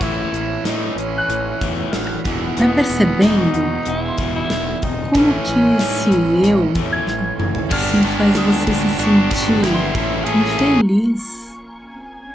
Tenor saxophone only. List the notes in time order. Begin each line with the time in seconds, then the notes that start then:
0.02 E4
0.66 D#4
0.98 C#4
2.60 B3
3.23 D#4
3.89 E4
4.35 E4
4.84 D#4
5.16 C#4
7.72 D4
8.04 D4
8.99 D4
9.63 E4
10.24 G#4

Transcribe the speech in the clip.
vai percebendo como que esse eu assim faz você se sentir infeliz,